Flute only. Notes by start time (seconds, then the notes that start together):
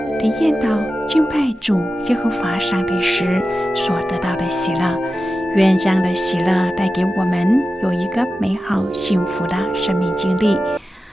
0.08 E5
0.49 D5
0.88 A5
1.70 G5
3.35 G#5
4.22 A#5
5.12 A5
9.15 A5
10.00 A5
10.43 A5